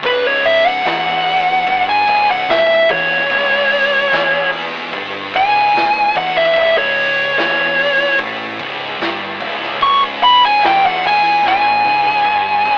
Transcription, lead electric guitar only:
0.06 0.24 B4 loud
0.27 0.45 C#5 medium
0.46 0.67 E5 loud
0.67 1.85 F#5 medium
1.89 2.28 G#5 medium
2.31 2.49 F#5 medium
2.50 2.89 E5 medium
2.91 4.49 C#5 medium
5.36 6.14 G#5 loud
6.17 6.36 F#5 medium
6.37 6.76 E5 loud
6.78 7.36 C#5 medium
7.39 8.17 C#5 loud
9.83 10.02 C#6 loud
10.24 10.42 B5 medium
10.45 10.63 G#5 loud
10.66 10.84 G5 medium
10.86 11.04 F#5 medium
11.07 11.44 G#5 loud
11.48 12.77 G#5 loud

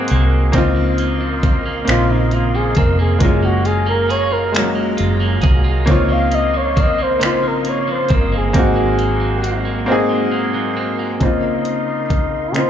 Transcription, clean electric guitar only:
0.00 0.54 G#2 medium
0.00 0.63 F#3 medium
0.00 1.02 C4 medium
0.10 0.99 A#3 medium
0.54 1.87 C#3 medium
0.76 1.20 F3 medium
0.99 1.65 A#3 medium
1.21 2.10 F3 medium
1.43 2.75 C4 medium
1.66 2.32 A#3 medium
1.88 3.30 C#3 medium
2.10 2.55 F3 soft
2.32 2.99 A#3 medium
2.55 3.20 F3 medium
2.76 3.30 C4 medium
2.99 3.42 A#3 medium
3.21 4.53 F#3 medium
3.42 3.86 A#3 medium
3.65 4.30 F4 medium
3.86 4.75 A#3 medium
4.09 5.41 G#4 medium
4.31 4.97 F4 medium
4.54 5.96 F#3 medium
4.75 5.20 A#3 soft
4.97 5.64 F4 medium
5.20 6.31 A#3 medium
5.42 6.34 G#4 medium
5.64 6.76 F4 medium
5.86 7.19 C#3 medium
6.09 6.53 F3 medium
6.31 6.98 A#3 medium
6.54 7.42 F3 medium
6.76 8.09 C4 medium
6.98 7.66 A#3 medium
7.21 8.63 C#3 medium
7.43 7.86 F3 medium
7.66 8.32 A#3 medium
7.88 8.63 F3 medium
8.09 8.79 C4 medium
8.32 8.98 A#3 medium
8.54 9.87 G#2 medium
8.76 9.20 F#3 medium
8.98 9.65 A#3 medium
9.21 10.08 F#3 medium
9.43 10.76 C4 medium
9.65 10.31 A#3 medium
9.88 11.30 G#2 medium
10.10 10.53 F#3 medium
10.32 10.99 A#3 medium
10.54 11.30 F#3 medium
10.77 11.80 C4 medium
10.99 11.80 A#3 medium

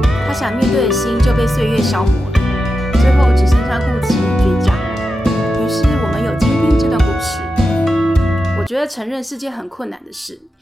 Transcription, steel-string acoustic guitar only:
0.03 1.14 G2 medium
0.61 0.89 G3 medium
0.61 0.90 B3 medium
0.61 0.90 D4 medium
0.61 0.89 G4 medium
0.90 1.19 D4 medium
0.90 1.18 G4 medium
1.20 2.30 D3 medium
1.77 2.05 G3 medium
1.77 2.06 B3 medium
1.77 2.06 D4 medium
1.77 2.04 G4 loud
2.06 2.35 D4 medium
2.06 2.34 G4 medium
2.35 3.46 B2 medium
2.93 3.49 F#3 medium
2.93 3.49 B3 medium
2.93 3.49 D4 loud
2.93 3.50 F#4 medium
3.52 4.62 F#2 medium
4.09 4.64 F#3 medium
4.09 4.65 B3 loud
4.09 4.65 D4 medium
4.09 4.65 F#4 medium
4.68 5.78 A2 medium
5.25 5.80 E3 medium
5.25 5.81 A3 medium
5.25 5.81 C#4 medium
5.25 5.81 E4 medium
5.83 6.94 E2 medium
6.41 6.96 E3 medium
6.41 6.97 A3 medium
6.41 6.97 C#4 medium
6.41 6.97 E4 loud
6.99 8.10 A2 medium
7.56 8.12 E3 medium
7.56 8.12 A3 medium
7.56 8.13 C#4 medium
7.56 8.13 E4 medium
8.15 8.67 E2 medium

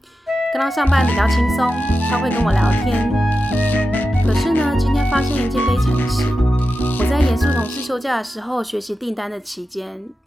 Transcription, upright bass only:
0.87 1.11 E2 medium
1.18 1.41 C#2 medium
1.48 1.80 E2 medium
1.89 2.29 E2 medium
2.40 2.48 E3 medium
2.50 2.74 G#1 medium
2.81 3.04 F#1 medium
3.11 3.43 G#1 medium
3.52 3.92 G#1 medium
4.03 4.11 G#2 medium
4.13 4.38 F#1 loud
4.44 4.68 D#2 medium
4.74 5.06 F#1 medium
5.15 5.56 F#1 medium
5.67 5.75 F#2 medium
5.77 6.01 B1 medium
6.08 6.32 G#1 medium
6.38 6.70 B1 medium
6.79 6.95 B1 medium
7.00 7.18 C#2 medium
7.20 7.39 D#2 medium
7.41 7.60 E2 medium

